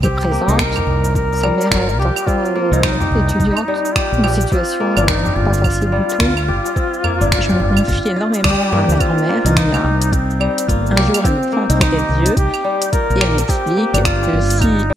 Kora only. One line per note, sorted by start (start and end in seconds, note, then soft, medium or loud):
0.03 1.83 C4 medium
0.31 2.24 A#3 medium
0.48 2.11 D#4 medium
0.76 1.99 G4 medium
1.44 3.67 G3 medium
1.71 3.23 F4 medium
1.99 3.00 G4 medium
2.27 4.07 C4 medium
2.55 4.48 A#3 medium
2.73 4.35 D#4 medium
3.00 4.24 G4 medium
3.68 4.57 G3 medium
3.96 5.47 F4 medium
4.24 5.24 G4 medium
4.52 6.32 C4 medium
4.80 6.73 A#3 medium
4.97 6.65 D4 medium
5.25 6.48 G4 medium
5.92 8.26 G3 medium
6.20 7.72 F4 medium
6.48 7.49 G4 medium
6.76 8.56 C4 medium
7.04 8.72 A#3 medium
7.21 8.44 D4 medium
7.49 8.90 G4 medium
8.16 9.68 F4 medium
8.44 9.51 D4 medium
8.72 9.28 A#3 medium
9.00 10.80 C4 medium
9.29 11.22 A#3 medium
9.45 11.08 D#4 medium
9.73 10.96 G4 medium
10.40 12.63 G3 medium
10.68 12.20 F4 medium
10.96 11.97 G4 medium
11.24 13.04 C4 medium
11.52 13.45 A#3 medium
11.69 13.32 D#4 medium
11.98 13.20 G4 medium
12.64 13.54 G3 medium
12.93 14.44 F4 medium
13.21 14.22 G4 medium
13.49 14.93 C4 medium
13.77 14.93 A#3 medium
13.94 14.93 D4 medium
14.22 14.93 G4 medium
14.90 14.93 G3 medium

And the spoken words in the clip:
est présente. Sa mère est encore euh, étudiante, une situation pas facile du tout. Je me confie énormément à ma grand-mère, à Mia. Un jour, elle me prend entre quatre yeux et elle m'explique que si